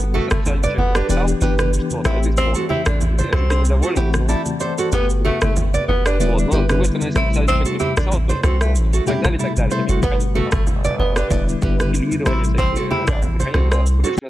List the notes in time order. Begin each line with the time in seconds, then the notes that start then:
Already playing: G1 G3 B3 F#4 A4
0.14 A3 F#4 A4, high conga
0.31 G1 A3, cross-stick, high conga, shaker
0.46 low conga, shaker
0.63 B4 D5, high conga, shaker
0.77 F#1 B3, low conga
0.95 D4 G4 B4, cross-stick, shaker
1.08 E1 E3 B3 D4 G4 B4 D5, shaker
1.28 shaker
1.40 G1 E3 B3 D4 G4 B4, high conga, shaker
1.59 G4 B4, cross-stick, high conga, shaker
1.73 shaker
1.90 high conga, shaker
2.04 A1 E3 A3 C4 E4 G4 A4 C5, cross-stick, shaker
2.23 shaker
2.37 C4, low conga, shaker
2.54 F#4 A4, shaker
2.69 E4 G4, high conga
2.86 A1 D4, cross-stick, high conga, shaker
3.01 low conga, shaker
3.19 A4 C5, high conga, shaker
3.33 C2 C4 F#4 A4, cross-stick, low conga
3.50 C4, cross-stick, shaker
3.65 shaker
3.82 F#4 A4, shaker
3.95 A1 E3 A3 C4 E4 F#4 G4, high conga, shaker
4.14 cross-stick, high conga, shaker
4.29 E4 A4 D5 A5, shaker
4.46 high conga, shaker
4.60 A4 C5 D5, shaker
4.78 F#4 A4, shaker
4.91 G1 A3 B3 F#4 G4 B4, low conga, shaker
5.10 shaker
5.25 A3 F#4 A4, high conga
5.41 G1 A3, cross-stick, high conga, shaker
5.56 low conga, shaker
5.74 B4 D5, high conga, shaker
5.88 F#1 B3, low conga
6.06 D4 G4 B4, cross-stick, shaker
6.19 E1 D3 G3 B3 E4 B4 D5, shaker
6.38 shaker
6.51 G1 D3 G3 B3 E4 G4 B4, high conga, shaker
6.69 G4 B4, cross-stick, high conga, shaker
6.84 shaker
7.01 high conga, shaker
7.14 A1 C3 G3 A3 E4 A4 C5, cross-stick, shaker
7.34 shaker
7.48 C4, low conga, shaker
7.65 F#4 A4, shaker
7.80 E4 G4, high conga, shaker
7.97 A1 D4, cross-stick, high conga, shaker
8.12 low conga, shaker
8.29 A4 C5, high conga, shaker
8.43 C2 C4 F#4 A4, cross-stick, low conga, shaker
8.61 A3, cross-stick, shaker
8.75 A1, shaker
8.93 F#4 A4, shaker
9.06 B2 G3 A3 E4 G4, high conga, shaker
9.12 C3
9.25 A1, cross-stick, high conga, shaker
9.39 E4 A4, shaker
9.56 G1, high conga, shaker
9.69 C3 G3 A3 E4 A4 C5, shaker
9.89 F#1 F#4 A4, shaker
10.02 G1 B2 G3 A3 B3 F#4 G4 B4, kick, low conga, shaker
10.20 shaker
10.35 A3 F#4 A4, high conga
10.52 G1 A3, kick, cross-stick, high conga, shaker
10.67 low conga, shaker
10.84 B4 D5, high conga, shaker
10.99 F#1 B3, low conga
11.16 D4 G4 B4, cross-stick, shaker
11.29 E1 D3 G3 B3 E4 B4 D5, kick, shaker
11.49 shaker
11.61 G1 D3 G3 B3 E4 G4 B4, kick, high conga, shaker
11.80 G4 B4, cross-stick, high conga, shaker
11.95 shaker
12.11 high conga, shaker
12.25 A1 C3 G3 A3 E4 A4 C5, cross-stick, shaker
12.44 shaker
12.58 C4, kick, low conga, shaker
12.76 F#4 A4, shaker
12.91 E4 G4, high conga
13.07 A1 D4, kick, cross-stick, high conga, shaker
13.22 low conga, shaker
13.40 A4 C5, high conga, shaker
13.54 C2 C4 F#4 A4, cross-stick, low conga
13.72 C4, cross-stick, shaker
13.86 shaker
14.04 F#4 A4, shaker